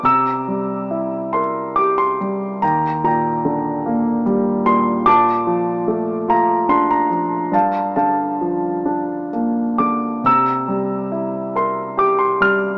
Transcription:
<<
  \new Staff \with { instrumentName = "Grand piano" } { \time 3/4 \key c \dorian \tempo 4 = 70 <bes'' e'''>4. c'''8 d'''16 c'''8. | <g'' bes''>8 <g'' bes''>4. r8 c'''8 | <a'' d'''>4. bes''8 c'''16 bes''8. | <f'' a''>8 <f'' a''>4. r8 d'''8 |
<bes'' e'''>4. c'''8 d'''16 c'''16 f'''8 | }
  \new Staff \with { instrumentName = "Grand piano" } { \clef bass \time 3/4 \key c \dorian c8 g8 e'8 bes'8 g'8 g8 | ees,8 bes,8 d8 bes8 g8 bes,8 | bes,8 f8 a8 f'8 d'8 f8 | g,8 d8 f8 d'8 bes8 d8 |
c8 g8 e'8 bes'8 g'8 g8 | }
>>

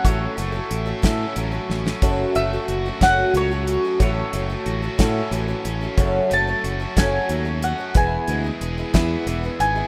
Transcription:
<<
  \new Staff \with { instrumentName = "Mandolin" } { \time 6/8 \key a \major \tempo 4. = 61 cis''2 r4 | r8 e''4 fis''8 cis''4 | cis''4. r4. | r8 a''4 gis''4 fis''8 |
gis''4. e''4 gis''8 | }
  \new Staff \with { instrumentName = "Reed electric piano" } { \time 6/8 \key a \major r2. | <fis' a' cis''>4 r8 <fis' a' cis''>4 r8 | <fis' a' cis''>4 r8 <fis' a' cis''>4 r8 | <fis' a' cis''>4 r8 <fis' a' cis''>4 r8 |
<e' gis' b'>4 r8 <e' gis' b'>4 r8 | }
  \new Staff \with { instrumentName = "Twelve-string acoustic guitar" } { \time 6/8 \key a \major <a, e fis a cis' a'>8 <fis a cis' a'>16 <fis a cis' a'>8 <fis a cis' a'>16 <a, e fis a cis' a'>8 <fis a cis' a'>16 <fis a cis' a'>8 <fis a cis' a'>16 | <fis, cis fis a fis' a'>8 <fis a fis' a'>16 <fis a fis' a'>8 <fis a fis' a'>16 <fis, cis fis a fis' a'>8 <fis a fis' a'>16 <fis a fis' a'>8 <fis a fis' a'>16 | <a, e fis a cis' a'>8 <fis a cis' a'>16 <fis a cis' a'>8 <fis a cis' a'>16 <a, e fis a cis' a'>8 <fis a cis' a'>16 <fis a cis' a'>8 <fis a cis' a'>16 | <fis, cis fis a cis' a'>8 <fis a cis' a'>16 <fis a cis' a'>8 <fis a cis' a'>16 <fis, cis fis a cis' a'>8 <fis a cis' a'>16 <fis a cis' a'>8 <fis a cis' a'>16 |
<e b e' gis'>8 <e b e' gis'>16 <b e' gis'>8 <b e' gis'>16 <e b e' gis'>8 <e b e' gis'>16 <b e' gis'>8 <b e' gis'>16 | }
  \new Staff \with { instrumentName = "Overdriven electric guitar" } { \time 6/8 \key a \major a,8 a8 e'8 cis'8 fis8 cis'8 | fis,8 a8 fis'8 cis'8 fis8 cis'8 | a,8 a8 fis'8 cis'8 e8 cis'8 | fis,8 a8 fis'8 cis'8 fis8 cis'8 |
e,8 gis8 gis'8 b8 e8 b8 | }
  \new Staff \with { instrumentName = "Fingered electric bass" } { \clef bass \time 6/8 \key a \major a,,8 fis,,8 a,,8 a,8 a,,8 a,,8 | fis,,8 fis,,8 fis,,8 fis,,8 cis,4 | a,,8 fis,,8 a,,8 a,8 a,,8 a,,8 | fis,,8 fis,,8 fis,,8 fis,,8 dis,4 |
e,,8 d,8 e,,8 e,8 e,,8 gis,,8 | }
  \new DrumStaff \with { instrumentName = "Drums" } \drummode { \time 6/8 <hh bd>8 hh8 hh8 <hh bd sn>8 hh8 sn16 sn16 | <hh bd>8 hh8 hh8 <hh bd sn>8 hh8 hh8 | <hh bd>8 hh8 hh8 <hh bd sn>8 hh8 hh8 | <hh bd>8 hh8 hh8 <hh bd sn>8 hh8 hh8 |
<hh bd>8 hh8 hh8 <hh bd sn>8 hh8 hh8 | }
>>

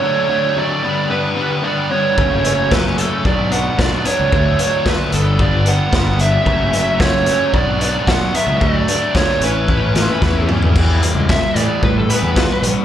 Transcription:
<<
  \new Staff \with { instrumentName = "Lead electric guitar" } { \time 4/4 \key e \dorian \tempo 4 = 112 cis''4 d''4 b'4 d''8 cis''8~ | cis''4 b'8 a'8 d''8 fis''8 d''8 cis''8~ | cis''4 b'8 a'8 d''8 fis''8 fis''8 e''8~ | e''4 cis''4 d''4 fis''8 e''8 |
d''4 cis''8 b'2 r8 | r4 e''8 d''8 b'16 a'16 b'4 r8 | }
  \new Staff \with { instrumentName = "Overdriven electric guitar" } { \clef bass \time 4/4 \key e \dorian <d fis a d'>8 <d fis a d'>8 <d fis a d'>8 <g, d g b d'>8 <g, d g b d'>8 <g, d g b d'>8 <g, d g b d'>8 <g, d g b d'>8 | <fis, cis fis a cis'>8 <fis, cis fis a cis'>8 <fis, cis fis a cis'>8 <fis, cis fis a cis'>8 <b, fis b d'>8 <b, fis b d'>8 <b, fis b d'>8 <b, fis b d'>8 | <d fis a d'>8 <d fis a d'>8 <d fis a d'>8 <g, d g b d'>8 <g, d g b d'>8 <g, d g b d'>8 <g, d g b d'>8 <g, d g b d'>8 | <fis, cis fis a cis'>8 <fis, cis fis a cis'>8 <fis, cis fis a cis'>8 <fis, cis fis a cis'>8 <b, fis b d'>8 <b, fis b d'>8 <b, fis b d'>8 <b, fis b d'>8 |
<d fis a d'>8 <d fis a d'>8 <d fis a d'>8 <a, e a cis' e'>8 <a, e a cis' e'>8 <a, e a cis' e'>8 <a, e a cis' e'>8 <a, e a cis' e'>8 | e8 g8 b8 e8 g8 b8 fis'8 b8 | }
  \new Staff \with { instrumentName = "Overdriven electric guitar" } { \clef bass \time 4/4 \key e \dorian <d fis a d'>8 <d fis a d'>8 <d fis a d'>8 <g, d g b d'>8 <g, d g b d'>8 <g, d g b d'>8 <g, d g b d'>8 <g, d g b d'>8 | <fis, cis fis a cis'>8 <fis, cis fis a cis'>8 <fis, cis fis a cis'>8 <fis, cis fis a cis'>8 <b, fis b d'>8 <b, fis b d'>8 <b, fis b d'>8 <b, fis b d'>8 | <d fis a d'>8 <d fis a d'>8 <d fis a d'>8 <g, d g b d'>8 <g, d g b d'>8 <g, d g b d'>8 <g, d g b d'>8 <g, d g b d'>8 | <fis, cis fis a cis'>8 <fis, cis fis a cis'>8 <fis, cis fis a cis'>8 <fis, cis fis a cis'>8 <b, fis b d'>8 <b, fis b d'>8 <b, fis b d'>8 <b, fis b d'>8 |
<d fis a d'>8 <d fis a d'>8 <d fis a d'>8 <a, e a cis' e'>8 <a, e a cis' e'>8 <a, e a cis' e'>8 <a, e a cis' e'>8 <a, e a cis' e'>8 | <e g b>8 <e g>8 <e g>8 <e g b>8 <e g>8 <e g b>8 <e g>8 <e g>8 | }
  \new Staff \with { instrumentName = "Fingered electric bass" } { \clef bass \time 4/4 \key e \dorian r1 | fis,,2 b,,4 b,,8 r16 cis,16 | d,8 r4 g,,4. g,,4 | fis,,2 b,,4 b,,8 r16 cis,16 |
d,8 r4 a,,4. e,4 | e,8 r16 cis,8 r16 a,16 r16 a,8. e,8 r16 bes,,16 r16 | }
  \new DrumStaff \with { instrumentName = "Drums" } \drummode { \time 4/4 r4 r4 r4 r4 | bd8 hh8 <bd sn>8 hh8 bd8 hh8 <bd sn>8 hh8 | bd8 hh8 <bd sn>8 hh8 bd8 hh8 <bd sn>8 hh8 | bd8 hh8 <bd sn>8 hh8 bd8 hh8 <bd sn>8 hh8 |
bd8 hh8 <bd sn>8 hh8 bd8 <hh sn>8 <bd sn>8 toml16 tomfh16 | <cymc bd>8 hh8 <bd sn>8 hh8 bd8 hh8 <bd sn>8 hh8 | }
>>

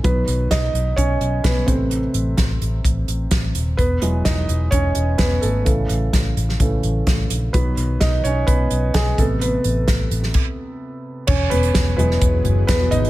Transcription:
<<
  \new Staff \with { instrumentName = "Ambient pad" } { \time 4/4 \key e \major \tempo 4 = 128 r1 | r1 | r1 | r1 |
r1 | r1 | <e b fis' gis'>1 | }
  \new Staff \with { instrumentName = "Felt piano" } { \time 4/4 \key e \major <b b'>4 <dis' dis''>4 <cis' cis''>4 <b b'>8 <c' c''>8~ | <c' c''>2.~ <c' c''>8 r8 | <b b'>4 <dis' dis''>4 <cis' cis''>4 <b b'>8 <a a'>8~ | <a a'>2.~ <a a'>8 r8 |
<b b'>4 <dis' dis''>8 <cis' cis''>8 <b b'>4 <gis gis'>8 a'8 | <b b'>2 r2 | <cis' cis''>8 <b b'>4 <b b'>4. <b b'>8 <dis' dis''>8 | }
  \new Staff \with { instrumentName = "Felt piano" } { \clef bass \time 4/4 \key e \major <dis fis>8 r2. <c a b'>8 | r1 | r8 <e fis gis>8 r2. | <cis e a>2 <cis e a>8 r4. |
<dis fis>2.~ <dis fis>8 <c a b>8~ | <c a b>4 r2. | r4. <e fis gis>4. r4 | }
  \new Staff \with { instrumentName = "Fingered electric bass" } { \clef bass \time 4/4 \key e \major b,,8 b,,8 b,,8 b,,8 b,,8 b,,8 b,,8 a,,8~ | a,,8 a,,8 a,,8 a,,8 a,,8 a,,8 a,,8 dis,,8 | e,,8 e,,8 e,,8 e,,8 e,,8 e,,8 r8 gis,,8 | a,,8 a,,8 a,,8 a,,8 a,,8 a,,8 a,,8 ais,,8 |
b,,8 b,,8 b,,8 b,,8 b,,8 b,,8 b,,8 a,,8~ | a,,8 a,,8 a,,8 a,,8 r2 | e,,8 e,,8 e,,8 e,,8 e,,8 fis,,8 e,,8 gis,,8 | }
  \new DrumStaff \with { instrumentName = "Drums" } \drummode { \time 4/4 <hh bd>8 hh8 <hh bd sn>8 hh8 <hh bd>8 hh8 <hh bd sn>8 <hh bd>8 | hh8 hh8 <hh bd sn>8 hh8 <hh bd>8 hh8 <hh bd sn>8 hh8 | <hh bd>8 hh8 <hh bd sn>8 hh8 <hh bd>8 hh8 <hh bd sn>8 hh8 | <hh bd>8 hh8 <hh bd sn>8 hh16 sn16 <hh bd>8 hh8 <hh bd sn>8 hh8 |
<hh bd>8 hh8 <hh bd sn>8 hh8 <hh bd>8 hh8 <hh bd sn>8 <hh bd>8 | hh8 hh8 <hh bd sn>8 hh16 sn16 <cymc bd>4 r4 | <cymc bd>8 <hh tomfh>16 hh16 <hh bd sn>8 <hh tomfh>16 sn16 <hh bd>8 <hh tomfh>8 <hh bd sn>8 <hh tomfh>16 hh16 | }
>>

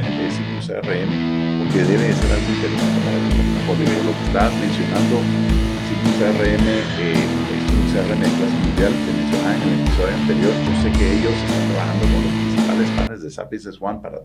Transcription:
<<
  \new Staff \with { instrumentName = "Distorted electric guitar" } { \clef bass \time 4/4 \key a \major \tempo 4 = 110 <d a d'>8 <a, e a>8 r8 <e, b, e>8 <e b e'>4 <g, d g>4 | <a, e a>8 <a, e a>8 <a, e a>8 <a, e a>8 <a, e a>8 <a, e a>8 <a, e a>8 <a, e a>8 | <a, e a>8 <a, e a>8 <a, e a>8 <a, e a>8 <a, e a>8 <a, e a>8 <a, e a>8 <a, e a>8 | <e, b, e>8 <e, b, e>8 <e, b, e>8 <e, b, e>8 <e, b, e>8 <e, b, e>8 <e, b, e>8 <e, b, e>8 |
<d a d'>8 <d a d'>8 <d a d'>8 <d a d'>8 <d a d'>8 <d a d'>8 <d a d'>8 <d a d'>8 | <a, e a>8 <a, e a>8 <a, e a>8 <a, e a>8 <a, e a>8 <a, e a>8 <a, e a>8 <a, e a>8 | }
  \new DrumStaff \with { instrumentName = "Drums" } \drummode { \time 4/4 r4 r4 r4 sn16 sn16 sn16 sn16 | <cymc bd>4 <hho sn>4 <hho bd>4 <hho sn>8. bd16 | <hho bd>4 <hho sn>4 <hho bd>4 <hho sn>8. bd16 | <cymc bd>4 <hho sn>4 <hho bd>4 <hho sn>8. bd16 |
<hho bd>4 <hho sn>4 <hho bd>4 sn8 toml16 tomfh16 | <cymc bd>4 <hho sn>4 <hho bd>4 <hho sn>8. bd16 | }
>>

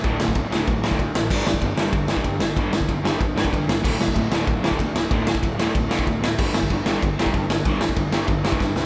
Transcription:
<<
  \new Staff \with { instrumentName = "Distorted electric guitar" } { \clef bass \time 4/4 \key g \dorian \tempo 4 = 189 <d, a, d>8 <d, a,>8 <d, a,>8 <d, a, d>8 <d, a,>8 <d, a, d>8 <d, a,>8 <d, a,>8 | <g, d g>8 <g, d>8 <g, d>8 <g, d g>8 <g, d>8 <g, d g>8 <g, d>8 <g, d>8 | <g, d g>8 <g, d>8 <g, d>8 <g, d g>8 <g, d>8 <g, d g>8 <g, d>8 <g, d>8 | <d, a, d>8 <d, a,>8 <d, a,>8 <d, a, d>8 <d, a,>8 <d, a, d>8 <d, a,>8 <d, a,>8 |
<d, a, d>8 <d, a,>8 <d, a,>8 <d, a, d>8 <d, a,>8 <d, a, d>8 <d, a,>8 <d, a,>8 | <g, d g>8 <g, d>8 <g, d>8 <g, d g>8 <g, d>8 <g, d g>8 <g, d>8 <g, d>8 | <g, d g>8 <g, d>8 <g, d>8 <g, d g>8 <g, d>8 <g, d g>8 <g, d>8 <g, d>8 | }
  \new Staff \with { instrumentName = "Overdriven electric guitar" } { \clef bass \time 4/4 \key g \dorian <d, a, d>8 <d, a,>8 <d, a,>8 <d, a, d>8 <d, a,>8 <d, a, d>8 <d, a,>8 <d, a,>8 | <g, d g>8 <g, d>8 <g, d>8 <g, d g>8 <g, d>8 <g, d g>8 <g, d>8 <g, d>8 | <g, d g>8 <g, d>8 <g, d>8 <g, d g>8 <g, d>8 <g, d g>8 <g, d>8 <g, d>8 | <d, a, d>8 <d, a,>8 <d, a,>8 <d, a, d>8 <d, a,>8 <d, a, d>8 <d, a,>8 <d, a,>8 |
<d, a, d>8 <d, a,>8 <d, a,>8 <d, a, d>8 <d, a,>8 <d, a, d>8 <d, a,>8 <d, a,>8 | <g, d g>8 <g, d>8 <g, d>8 <g, d g>8 <g, d>8 <g, d g>8 <g, d>8 <g, d>8 | <g, d g>8 <g, d>8 <g, d>8 <g, d g>8 <g, d>8 <g, d g>8 <g, d>8 <g, d>8 | }
  \new Staff \with { instrumentName = "Picked electric bass" } { \clef bass \time 4/4 \key g \dorian d,,8 d,,8 d,,8 d,,8 d,,4 d,8 a,,8 | g,,8 g,,8 g,,8 g,,8 g,,4 g,8 g,,8 | g,,8 g,,8 g,,8 g,,8 g,,4 g,8 g,,8 | d,,8 d,,8 d,,8 d,,8 d,,4 d,8 d,,8 |
d,,8 d,,8 d,,8 d,,8 d,,4 d,8 d,,8 | g,,8 g,,8 g,,8 g,,8 g,,4 g,8 g,,8 | g,,8 g,,8 g,,8 g,,8 g,,4 g,8 c,8 | }
  \new DrumStaff \with { instrumentName = "Drums" } \drummode { \time 4/4 <bd cymr>8 sn16 bd16 <bd cymr>8 sn8 <bd cymr>8 sn16 bd16 <bd cymr>8 sn8 | <cymc bd>8 sn16 bd16 <bd cymr>8 sn8 <bd cymr>8 sn16 bd16 <bd cymr>8 sn8 | <bd cymr>8 sn16 bd16 <bd cymr>8 sn8 <bd cymr>8 sn16 bd16 <bd cymr>8 sn8 | <cymc bd>8 sn16 bd16 <bd cymr>8 sn8 <bd cymr>8 sn16 bd16 <bd cymr>8 sn8 |
<bd cymr>8 sn16 bd16 <bd cymr>8 sn8 <bd cymr>8 sn16 bd16 <bd cymr>8 sn8 | <cymc bd>8 sn16 bd16 <bd cymr>8 sn8 <bd cymr>8 sn16 bd16 <bd cymr>8 sn8 | <bd cymr>8 sn16 bd16 <bd cymr>8 sn8 <bd cymr>8 sn16 bd16 <bd sn>8 sn8 | }
>>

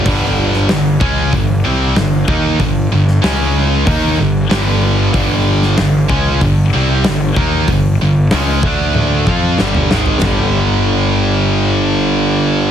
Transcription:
<<
  \new Staff \with { instrumentName = "Distorted electric guitar" } { \clef bass \time 4/4 \key g \minor \tempo 4 = 94 <g, d g>4 <g, d>8 <cis aes cis'>8 <g, d>8 <c g c'>8 <g, d>8 <ees bes ees'>8 | <g, d>8 <g, d>8 <cis gis cis'>4 <ees bes ees'>8 <g, d>8 <g, d g>4 | <g, d g>4 <g, d>8 <cis aes cis'>8 <g, d>8 <c g c'>8 <g, d>8 <ees bes ees'>8 | <g, d>8 <g, d>8 <cis aes cis'>8 <d a d'>4 <f c' f'>8 <g, d g>8 <aes, ees aes>8 |
<g, d g>1 | }
  \new Staff \with { instrumentName = "Picked electric bass" } { \clef bass \time 4/4 \key g \minor g,,4 g,,8 cis,8 g,,8 c,8 g,,8 ees,8 | g,,8 g,,8 cis,4 ees,8 g,,8 g,,4 | g,,4 g,,8 cis,8 g,,8 c,8 g,,8 ees,8 | g,,8 g,,8 cis,8 d,4 f,8 g,,8 aes,,8 |
g,,1 | }
  \new DrumStaff \with { instrumentName = "Drums" } \drummode { \time 4/4 <cymc hho bd>8. sn16 <hho sn>8 bd8 <hho bd>4 <hho sn>8 bd8 | <hho bd>8. sn16 <hho sn>4 <hho bd>4 <hho sn>4 | <hho bd>8. sn16 <hho sn>8 bd8 <hho bd>4 <hho sn>8 bd8 | <hho bd>4 <hho sn>8 bd8 tommh8 bd8 sn16 toml16 sn16 tomfh16 |
<bd rb sn>4 r4 r4 r4 | }
>>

